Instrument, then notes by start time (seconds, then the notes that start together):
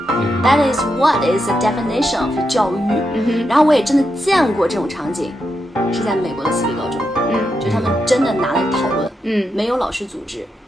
upright piano
0.09 A#1 A#2 C6 E6
0.44 F1 F2 A#5 D6
0.78 F3 D4 A#4 C6 E6
1.13 A#1 A#2 A#5 D6
1.48 B2 D4 G#5 B5
1.85 F3 D4 G#4
2.02 F5 A5
2.19 C3 E4
2.37 E5 G5
2.55 E3 C4 A#4
2.89 F2 A3 C5 F5
3.26 F3 C4 A4
3.61 C2
3.98 F3 C4 A4
4.32 F2 A3
4.68 F3 C4 A4
5.04 C2
5.40 F3 C4 A4
5.75 A#1 A#2 G4 G5
6.10 D3 A#3 G4 A#4 A#5
6.45 A#1 A#2 C5 C6
6.64 A#4 A#5
6.82 D3 A#3 G4
7.00 C5 C6
7.15 A#1 A#2 D5 D6
7.34 C5 C6
7.51 D3 A#3 G4
7.85 A#1 A#2 D5 D6
8.21 D3 A#3 G4 E5 E6
8.39 D5 D6
8.55 C2 C3 A#4 A#5
8.74 C5 C6
8.91 E3 A#3 G4 D5 D6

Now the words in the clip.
嗯 That is what is the definition of 教育。嗯哼，然后我也真的见过这种场景，是在美国的私立高中，嗯就他们真的拿来讨论，嗯没有老师组织。